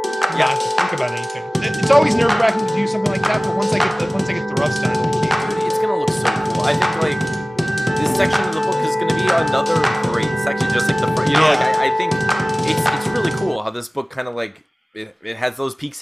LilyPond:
<<
  \new Staff \with { instrumentName = "Harp" } { \time 4/4 \key e \minor \tempo 4 = 159 g'8. a'8. b'4 g'4. | g'8. a'16 r8 g'8 r8 a'8 b'4 | g'8. a'8. b'4 b'8 g'8 r8 | g'8. a'16 r8 g'8 r8 a'8 b'4 |
g'8. a'8. b'4 g'4. | g'8. a'16 r8 g'8 r8 a'8 b'4 | g'8. a'8. b'4 b'8 g'8 r8 | g'8. a'16 r8 g'8 r8 a'8 b'4 |
g'8. a'8. b'4 g'4. | }
  \new Staff \with { instrumentName = "808-style bass" } { \clef bass \time 4/4 \key e \minor r1 | e,,8 g,,16 e,,8 e,8 e,,4 g,,8~ g,,32 e,,8~ e,,32 | e,,8 g,,16 e,,4 e,,8. e,,8 e,,4 | e,,8. e,,8 e,,8 e,,8 b,,16. e,,16. r4 |
e,,8. e,,8 e,,8 e,,8. e,,8 e,,8 r8 | e,,8 g,,16 e,,8 e,8 e,,4 g,,8~ g,,32 e,,8~ e,,32 | e,,8 g,,16 e,,4 e,,8. e,,8 e,,4 | e,,8. e,,8 e,,8 e,,8 b,,16. e,,16. r4 |
e,,8. e,,8 e,,8 e,,8. e,,8 e,,8 r8 | }
  \new DrumStaff \with { instrumentName = "Drums" } \drummode { \time 4/4 hh16 hh16 <hc hh>16 hh16 hh32 hh32 hh32 hh32 hho16 hh16 <hc hh>16 hh16 hh16 hh16 \tuplet 3/2 { hh16 hh16 hh16 r16 r16 r16 } | <hh bd>16 hh16 hh16 <hh bd>16 hh16 bd16 hh16 <hh bd>16 <hc hh>16 hh16 hh16 hh16 hh4 | <hh bd>16 hh16 <hc hh>16 <hh bd>16 hh8 hho16 <hh bd>16 <hc hh>16 hh16 <hh bd>16 hh16 <hh bd>4 | <hh bd>16 hh16 hh16 <hh bd>16 hh16 bd16 hh16 <hh bd>16 <hc hh>16 hh16 hh16 hh16 hh4 |
<hh bd>16 hh16 <hc hh>16 <hh bd>16 hh32 hh32 <hh bd>32 hh32 hho16 <hh bd>16 <hc hh>16 hh16 <hh bd>16 hh16 \tuplet 3/2 { <hh bd>16 hh16 hh16 r16 r16 r16 } | <hh bd>16 hh16 hh16 <hh bd>16 hh16 bd16 hh16 <hh bd>16 <hc hh>16 hh16 hh16 hh16 hh4 | <hh bd>16 hh16 <hc hh>16 <hh bd>16 hh8 hho16 <hh bd>16 <hc hh>16 hh16 <hh bd>16 hh16 <hh bd>4 | <hh bd>16 hh16 hh16 <hh bd>16 hh16 bd16 hh16 <hh bd>16 <hc hh>16 hh16 hh16 hh16 hh4 |
<hh bd>16 hh16 <hc hh>16 <hh bd>16 hh32 hh32 <hh bd>32 hh32 hho16 <hh bd>16 <hc hh>16 hh16 <hh bd>16 hh16 \tuplet 3/2 { <hh bd>16 hh16 hh16 r16 r16 r16 } | }
>>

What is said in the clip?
Yeah. not to think about anything. It's always nerve wracking to do something like that, but once I get the once I get the roughs done, it'll be cake. dude it's gonna look so cool i think like this section of the book is gonna be another great section just like the front you know like I, I think it's it's really cool how this book kind of like it, it has those peaks